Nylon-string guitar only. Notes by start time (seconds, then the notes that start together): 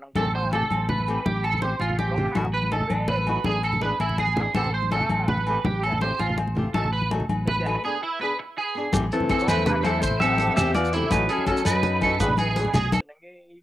0.15 E3 A3 C4 G4
0.51 E3 A3 C4 G4
1.07 E3 A3 C4 G4
1.61 E3 C4 G4, muted nylon-string guitar stroke
2.16 E3 C4 G4
2.35 F#3 A3 D#4 F#4
2.71 F#3 A3 D#4
3.27 F#3 A3 D#4 F#4
3.45 E3 B3 D4 G#4
3.82 E3 B3 D4 G#4
4.36 E3 B3 D4 G#4
4.55 E3 C4 G4, muted nylon-string guitar stroke
4.91 E3 A3 C4 G4
5.47 E3 A3 C4 G4
6.00 E3 A3 C4 G4
6.55 E3 A3 C4 G4
6.74 F#3 A3 D#4 F#4
7.11 F#3 A3 D#4 F#4
7.65 F#3 A3 D#4 F#4
7.84 B3 D4 G#4
8.19 B3 D4 G#4
8.75 B3 D4 G#4
8.93 E3 A3 C4 G4
9.29 E3 A3 C4 G4
9.83 E3 A3 G4
10.39 E3 A3 C4 G4
10.93 E3 A3 C4 G4
11.11 F#3 A3 D#4 F#4
11.48 F#3 A3 D#4 F#4
12.02 F#3 A3 D#4 F#4
12.21 E3 B3 D4 G#4
12.57 E3 B3 D4 G#4